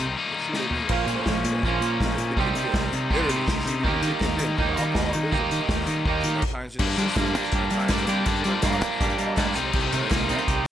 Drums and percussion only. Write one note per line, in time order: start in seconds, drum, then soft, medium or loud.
0.53 snare medium
0.71 floor tom medium
0.89 kick loud
0.89 crash medium
1.08 closed hi-hat medium
1.26 kick loud
1.26 snare loud
1.44 closed hi-hat medium
1.63 kick loud
1.82 closed hi-hat medium
2.00 kick loud
2.00 snare loud
2.18 closed hi-hat medium
2.37 kick loud
2.55 closed hi-hat medium
2.74 kick loud
2.74 snare loud
2.93 closed hi-hat medium
3.11 kick loud
3.29 closed hi-hat medium
3.48 kick loud
3.48 snare loud
3.67 closed hi-hat medium
3.85 kick loud
4.02 closed hi-hat medium
4.21 kick loud
4.21 snare loud
4.39 closed hi-hat medium
4.58 kick loud
4.77 closed hi-hat medium
4.95 kick loud
4.95 snare loud
5.13 closed hi-hat medium
5.32 kick loud
5.51 closed hi-hat medium
5.69 kick loud
5.69 snare loud
5.87 closed hi-hat medium
6.06 kick loud
6.24 closed hi-hat loud
6.42 kick loud
6.42 crash medium
6.79 kick loud
6.79 crash loud
6.98 closed hi-hat medium
7.15 kick loud
7.15 snare loud
7.15 clap loud
7.15 closed hi-hat medium
7.26 closed hi-hat soft
7.35 closed hi-hat medium
7.43 closed hi-hat soft
7.51 kick loud
7.51 closed hi-hat loud
7.70 clap medium
7.70 closed hi-hat medium
7.79 closed hi-hat soft
7.88 kick loud
7.88 snare loud
7.88 clap medium
7.88 closed hi-hat loud
7.97 closed hi-hat soft
8.07 snare soft
8.07 closed hi-hat medium
8.26 kick loud
8.26 closed hi-hat medium
8.36 closed hi-hat soft
8.44 closed hi-hat medium
8.62 kick loud
8.62 snare loud
8.62 clap loud
8.62 closed hi-hat loud
8.72 closed hi-hat soft
8.81 closed hi-hat medium
9.01 kick loud
9.01 closed hi-hat loud
9.10 closed hi-hat soft
9.18 clap medium
9.18 closed hi-hat medium
9.37 kick loud
9.37 snare loud
9.37 clap medium
9.37 closed hi-hat loud
9.55 snare soft
9.55 closed hi-hat medium
9.73 kick loud
9.73 crash loud
9.92 closed hi-hat medium
10.10 kick loud
10.10 snare loud
10.10 clap loud
10.10 closed hi-hat medium
10.20 closed hi-hat soft
10.29 closed hi-hat medium
10.38 closed hi-hat soft
10.48 kick loud
10.48 closed hi-hat loud